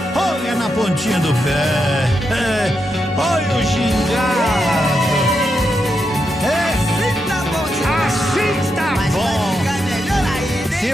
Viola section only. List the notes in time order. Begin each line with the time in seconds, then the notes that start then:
Already playing: B3 D4
2.11 A3 C#4
6.11 A3 C#4
10.12 C#3 B3